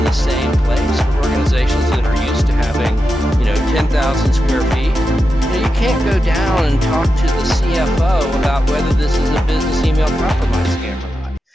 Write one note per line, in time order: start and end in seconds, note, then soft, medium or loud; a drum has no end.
0.00 0.16 D2 loud
0.07 kick loud
0.07 clap loud
0.07 closed hi-hat medium
0.07 shaker soft
0.18 0.39 D2 loud
0.18 0.38 D4 loud
0.18 0.38 F4 medium
0.18 0.38 C5 loud
0.18 closed hi-hat soft
0.18 shaker soft
0.30 open hi-hat loud
0.30 shaker medium
0.42 0.51 D2 loud
0.42 0.51 D4 medium
0.42 0.51 F4 medium
0.42 0.51 A4 medium
0.42 closed hi-hat soft
0.42 shaker soft
0.53 0.74 D2 loud
0.53 0.74 D4 loud
0.53 0.74 F4 medium
0.53 0.74 A4 loud
0.53 kick loud
0.53 closed hi-hat medium
0.53 shaker soft
0.65 closed hi-hat soft
0.65 shaker soft
0.77 0.86 D2 loud
0.77 0.85 D4 medium
0.77 0.85 F4 medium
0.77 0.85 A4 medium
0.77 open hi-hat loud
0.77 shaker medium
0.88 0.97 D2 loud
0.88 0.97 D4 medium
0.88 0.97 F4 medium
0.88 0.97 G4 medium
0.88 closed hi-hat soft
0.88 shaker soft
1.00 1.21 D2 loud
1.00 1.15 D4 loud
1.00 1.15 F4 medium
1.00 1.15 G4 loud
1.00 kick loud
1.00 clap loud
1.00 closed hi-hat medium
1.00 shaker soft
1.11 closed hi-hat soft
1.11 shaker soft
1.23 1.32 D2 loud
1.23 1.33 D4 medium
1.23 1.33 F4 medium
1.23 1.33 A4 medium
1.23 open hi-hat loud
1.23 shaker medium
1.35 1.44 D2 loud
1.35 1.45 D4 medium
1.35 1.45 F4 medium
1.35 1.45 C5 medium
1.35 closed hi-hat soft
1.35 shaker soft
1.46 1.67 D2 medium
1.46 1.67 D4 medium
1.46 1.67 F4 medium
1.46 1.67 A4 medium
1.46 kick loud
1.46 closed hi-hat medium
1.46 shaker soft
1.58 closed hi-hat soft
1.58 shaker soft
1.70 2.02 D2 loud
1.70 1.94 D4 medium
1.70 1.94 F4 medium
1.70 1.94 A4 medium
1.70 open hi-hat loud
1.70 shaker medium
1.81 closed hi-hat soft
1.81 shaker soft
1.93 kick loud
1.93 clap loud
1.93 closed hi-hat medium
1.93 shaker soft
2.04 2.25 D2 loud
2.04 2.24 D4 loud
2.04 2.24 F4 medium
2.04 2.24 C5 loud
2.04 clap soft
2.04 closed hi-hat soft
2.04 shaker soft
2.16 open hi-hat loud
2.16 shaker medium
2.28 2.37 D2 loud
2.28 2.37 D4 medium
2.28 2.37 F4 medium
2.28 2.37 A4 medium
2.28 closed hi-hat soft
2.28 shaker soft
2.39 2.72 D2 loud
2.39 2.60 D4 loud
2.39 2.60 F4 medium
2.39 2.60 A4 loud
2.39 kick loud
2.39 closed hi-hat medium
2.39 shaker soft
2.51 closed hi-hat soft
2.51 shaker soft
2.63 open hi-hat loud
2.63 shaker medium
2.74 2.95 D2 loud
2.74 2.89 D4 medium
2.74 2.89 F4 medium
2.74 2.89 A4 medium
2.74 closed hi-hat soft
2.74 shaker soft
2.86 kick loud
2.86 clap loud
2.86 closed hi-hat medium
2.86 shaker soft
2.97 3.07 D2 loud
2.97 3.07 D4 medium
2.97 3.07 F4 medium
2.97 3.07 D5 medium
2.97 closed hi-hat soft
2.97 shaker soft
3.09 3.30 D2 loud
3.09 3.30 D4 medium
3.09 3.30 F4 medium
3.09 3.30 D5 loud
3.09 open hi-hat loud
3.09 shaker medium
3.21 closed hi-hat soft
3.21 shaker soft
3.32 3.53 A1 medium
3.32 3.53 C4 medium
3.32 3.53 E4 medium
3.32 3.53 A4 medium
3.32 kick loud
3.32 closed hi-hat medium
3.32 shaker soft
3.44 closed hi-hat soft
3.44 shaker soft
3.56 3.88 A1 loud
3.56 3.80 C4 medium
3.56 3.80 E4 medium
3.56 3.80 A4 medium
3.56 open hi-hat loud
3.56 shaker medium
3.67 closed hi-hat soft
3.67 shaker soft
3.79 kick loud
3.79 clap loud
3.79 closed hi-hat medium
3.79 shaker soft
3.90 4.11 A1 loud
3.90 4.10 C4 loud
3.90 4.10 E4 medium
3.90 4.10 C5 loud
3.90 closed hi-hat soft
3.90 shaker soft
4.02 open hi-hat loud
4.02 shaker medium
4.14 4.23 A1 loud
4.14 4.23 C4 medium
4.14 4.23 E4 medium
4.14 4.23 A4 medium
4.14 closed hi-hat soft
4.14 shaker soft
4.25 4.46 A1 loud
4.25 4.46 E4 medium
4.25 4.46 A4 loud
4.25 kick loud
4.25 closed hi-hat medium
4.25 shaker soft
4.37 closed hi-hat soft
4.37 shaker soft
4.49 4.58 A1 loud
4.49 4.58 C4 medium
4.49 4.58 E4 medium
4.49 4.58 A4 medium
4.49 open hi-hat loud
4.49 shaker medium
4.60 4.70 A1 loud
4.60 4.69 C4 medium
4.60 4.69 E4 medium
4.60 4.69 G4 medium
4.60 closed hi-hat soft
4.60 shaker soft
4.72 4.93 A1 medium
4.72 4.87 C4 loud
4.72 4.87 G4 loud
4.72 kick loud
4.72 clap loud
4.72 closed hi-hat medium
4.72 shaker soft
4.84 closed hi-hat soft
4.84 shaker soft
4.95 5.04 A1 loud
4.95 5.05 C4 medium
4.95 5.05 E4 medium
4.95 5.05 A4 medium
4.95 open hi-hat loud
4.95 shaker medium
5.07 5.16 A1 loud
5.07 5.17 C4 medium
5.07 5.17 E4 medium
5.07 5.17 C5 loud
5.07 closed hi-hat soft
5.07 shaker soft
5.18 5.39 A1 loud
5.18 5.39 C4 medium
5.18 5.39 E4 medium
5.18 5.39 A4 medium
5.18 kick loud
5.18 closed hi-hat medium
5.18 shaker soft
5.30 closed hi-hat soft
5.30 shaker soft
5.42 5.74 A1 loud
5.42 5.66 C4 medium
5.42 5.66 E4 medium
5.42 5.66 A4 medium
5.42 open hi-hat loud
5.42 shaker medium
5.53 closed hi-hat soft
5.53 shaker soft
5.65 kick loud
5.65 clap loud
5.65 closed hi-hat medium
5.65 shaker soft
5.76 5.98 A1 loud
5.76 5.96 C4 loud
5.76 5.96 E4 medium
5.76 5.96 C5 loud
5.76 clap soft
5.76 closed hi-hat soft
5.76 shaker soft
5.88 open hi-hat loud
5.88 shaker medium
6.00 6.09 A1 loud
6.00 6.09 C4 medium
6.00 6.09 E4 medium
6.00 6.09 A4 medium
6.00 closed hi-hat soft
6.00 shaker soft
6.11 6.32 A1 loud
6.11 6.32 C4 loud
6.11 6.32 E4 medium
6.11 6.32 A4 loud
6.11 kick loud
6.11 closed hi-hat medium
6.11 shaker soft
6.23 closed hi-hat soft
6.23 shaker soft
6.35 6.44 A1 loud
6.35 6.44 C4 medium
6.35 6.43 E4 medium
6.35 6.44 A4 medium
6.35 open hi-hat loud
6.35 shaker medium
6.46 6.56 A1 loud
6.46 6.55 C4 medium
6.46 6.55 E4 medium
6.46 6.55 G4 loud
6.46 closed hi-hat soft
6.46 shaker soft
6.58 6.79 A2 loud
6.58 6.73 C4 loud
6.58 kick loud
6.58 clap loud
6.58 closed hi-hat medium
6.58 shaker soft
6.70 closed hi-hat soft
6.70 shaker soft
6.81 6.91 A2 loud
6.81 6.91 C4 medium
6.81 6.91 E4 medium
6.81 6.91 A4 medium
6.81 open hi-hat loud
6.81 shaker medium
6.93 7.02 A1 loud
6.93 7.03 C4 medium
6.93 7.03 E4 medium
6.93 7.03 C5 loud
6.93 closed hi-hat soft
6.93 shaker soft
7.04 7.25 F1 loud
7.04 7.25 C4 medium
7.04 7.25 F4 medium
7.04 7.25 A4 medium
7.04 kick loud
7.04 closed hi-hat medium
7.04 shaker soft
7.16 closed hi-hat soft
7.16 shaker soft
7.28 7.60 F1 medium
7.28 7.52 C4 medium
7.28 7.52 F4 medium
7.28 7.52 A4 medium
7.28 open hi-hat loud
7.28 shaker medium
7.39 closed hi-hat soft
7.39 shaker soft
7.51 kick loud
7.51 clap loud
7.51 closed hi-hat medium
7.51 shaker soft
7.63 7.84 F1 loud
7.63 7.82 C4 loud
7.63 7.82 F4 medium
7.63 7.82 C5 loud
7.63 closed hi-hat soft
7.63 shaker soft
7.74 open hi-hat loud
7.74 shaker medium
7.86 7.95 F1 loud
7.86 7.95 C4 medium
7.86 7.95 F4 medium
7.86 7.95 A4 medium
7.86 closed hi-hat soft
7.86 shaker soft
7.97 8.18 F1 loud
7.97 8.18 F4 medium
7.97 kick loud
7.97 closed hi-hat medium
7.97 shaker soft
8.09 closed hi-hat soft
8.09 shaker soft
8.21 8.30 F1 loud
8.21 8.30 C4 medium
8.21 8.30 F4 medium
8.21 8.30 A4 medium
8.21 open hi-hat loud
8.21 shaker medium
8.32 8.42 F1 loud
8.32 8.41 C4 medium
8.32 8.41 F4 medium
8.32 8.41 G4 medium
8.32 closed hi-hat soft
8.32 shaker soft
8.44 8.65 F1 medium
8.44 kick loud
8.44 clap loud
8.44 closed hi-hat medium
8.44 shaker soft
8.56 closed hi-hat soft
8.56 shaker soft
8.67 8.77 F1 loud
8.67 8.77 C4 medium
8.67 8.77 F4 medium
8.67 8.77 A4 medium
8.67 open hi-hat loud
8.67 shaker medium
8.79 8.88 F1 loud
8.79 8.89 C4 medium
8.79 8.89 F4 medium
8.79 8.89 C5 medium
8.79 closed hi-hat soft
8.79 shaker soft
8.91 9.11 F1 loud
8.91 9.11 C4 medium
8.91 9.11 F4 medium
8.91 9.11 A4 medium
8.91 kick loud
8.91 closed hi-hat medium
8.91 shaker soft
9.02 closed hi-hat soft
9.02 shaker soft
9.14 9.46 F1 loud
9.14 9.38 C4 medium
9.14 9.38 F4 medium
9.14 9.38 A4 loud
9.14 open hi-hat loud
9.14 shaker medium
9.25 closed hi-hat soft
9.25 shaker soft
9.37 kick loud
9.37 clap loud
9.37 closed hi-hat medium
9.37 shaker soft
9.49 9.70 F1 loud
9.49 9.68 C4 loud
9.49 9.68 F4 medium
9.49 9.68 C5 loud
9.49 clap soft
9.49 closed hi-hat soft
9.49 shaker soft
9.60 open hi-hat loud
9.60 shaker medium
9.72 9.81 F1 loud
9.72 9.81 C4 medium
9.72 9.81 F4 medium
9.72 9.81 A4 medium
9.72 closed hi-hat soft
9.72 shaker soft
9.84 10.04 F1 medium
9.84 10.04 C4 loud
9.84 10.04 A4 loud
9.84 kick loud
9.84 closed hi-hat medium
9.84 shaker soft
9.95 closed hi-hat soft
9.95 shaker soft
10.07 10.16 F1 loud
10.07 10.16 C4 medium
10.07 10.16 F4 medium
10.07 10.16 A4 medium
10.07 open hi-hat loud
10.07 shaker medium
10.18 10.28 F1 loud
10.18 10.27 C4 medium
10.18 10.27 F4 medium
10.18 10.27 G4 medium
10.18 closed hi-hat soft
10.18 shaker soft
10.30 10.51 F2 loud
10.30 10.45 C4 loud
10.30 10.45 F4 medium
10.30 10.45 G4 loud
10.30 kick loud
10.30 snare medium
10.30 clap loud
10.30 closed hi-hat medium
10.30 shaker soft
10.42 snare medium
10.42 closed hi-hat soft
10.42 shaker soft
10.53 10.63 F2 loud
10.53 10.63 C4 medium
10.53 10.63 F4 medium
10.53 10.63 A4 medium
10.53 open hi-hat loud
10.53 shaker medium
10.65 10.74 F2 loud
10.65 10.75 C4 medium
10.65 10.75 F4 medium
10.65 10.75 C5 medium
10.65 snare medium
10.65 closed hi-hat soft
10.65 shaker soft
10.77 11.38 C2 medium
10.77 crash medium
10.77 shaker soft
10.89 shaker soft
11.00 shaker medium
11.12 shaker soft
11.24 shaker soft